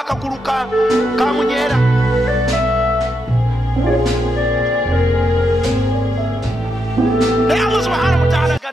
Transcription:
0.11 upright bass G1, string section G3 B3 F#4 A4, brush sweep
0.72 clarinet A4
0.89 grand piano B3 D4 F#4 A4, snare, hi-hat pedal
1.00 clarinet B4
1.14 clarinet A4
1.25 clarinet G4
1.37 clarinet A4
1.49 clarinet B4
1.69 upright bass B1, brush sweep, snare
2.28 clarinet D5
2.48 snare, hi-hat pedal
2.53 clarinet E5
3.00 snare
3.26 upright bass A#1, string section D3 A#3 C4 G#4, brush sweep
3.76 grand piano C4
3.80 grand piano D4 F4
3.86 grand piano G#4, clarinet D5
3.90 clarinet C#5
4.06 snare, hi-hat pedal
4.36 clarinet D5
4.61 muted upright bass stroke
4.84 upright bass F1, brush sweep
4.92 clarinet A#4
5.38 grand piano A#4
5.63 upright bass G#1, grand piano C5, snare, hi-hat pedal
5.91 grand piano D5
6.18 grand piano E5
6.42 upright bass A1, string section E3 A3 G4, brush sweep, snare
6.97 grand piano B3 C4 E4 G4, clarinet A4
7.20 snare, hi-hat pedal
7.78 clarinet B4
7.99 upright bass E1, brush sweep

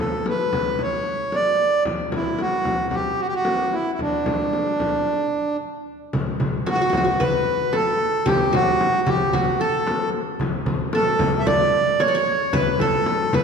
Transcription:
0.00 accordion A4
0.26 accordion B4, frame drum
0.53 frame drum
0.79 accordion C#5, frame drum
1.32 accordion D5, frame drum
1.85 frame drum
2.12 accordion E4, frame drum
2.39 accordion F#4, frame drum
2.65 frame drum
2.91 accordion G4, frame drum
3.20 accordion F#4
3.28 accordion G4
3.35 accordion F#4
3.45 frame drum
3.73 accordion E4
3.94 accordion E4
3.99 accordion D4, frame drum
4.26 frame drum
4.53 frame drum
4.80 frame drum
6.13 frame drum, darbuka dum
6.28 darbuka ka
6.40 frame drum, darbuka dum
6.66 qanun F#4, accordion F#4, darbuka tek, frame drum
6.76 qanun F#4
6.80 qanun F#4, darbuka ka
6.90 qanun F#4, frame drum
6.94 qanun F#4, darbuka dum
7.04 qanun F#4, darbuka ka
7.20 qanun B4, accordion B4, frame drum, darbuka dum
7.47 darbuka ka
7.60 darbuka ka
7.73 qanun A4, accordion A4, darbuka tek, frame drum
7.87 darbuka ka
8.00 darbuka ka
8.26 qanun G4, accordion G4, darbuka dum, frame drum
8.40 darbuka ka
8.53 qanun F#4, accordion F#4, darbuka dum, frame drum
8.81 darbuka tek, frame drum
8.94 darbuka ka
9.06 qanun G4, accordion G4, darbuka dum, frame drum
9.20 darbuka ka
9.33 qanun F#4, accordion F#4, darbuka dum, frame drum
9.60 accordion A4, qanun A4, darbuka ka
9.73 darbuka ka
9.87 darbuka tek, frame drum
10.13 darbuka ka
10.40 darbuka dum, frame drum
10.53 darbuka ka
10.66 darbuka dum, frame drum
10.93 qanun A4, accordion A4, darbuka tek, frame drum
11.07 darbuka ka
11.19 frame drum, darbuka dum
11.34 darbuka ka
11.39 accordion E5
11.46 qanun D5, accordion D5, darbuka dum, frame drum
11.73 darbuka ka
11.87 darbuka ka
12.00 qanun C#5, accordion C#5, darbuka tek, frame drum
12.08 qanun D5
12.14 qanun C#5, darbuka ka
12.27 darbuka ka
12.53 qanun B4, accordion B4, frame drum, darbuka dum
12.67 darbuka ka
12.79 accordion A4, qanun A4, darbuka dum, frame drum
13.06 darbuka tek, frame drum
13.33 qanun B4, accordion B4, darbuka dum, frame drum

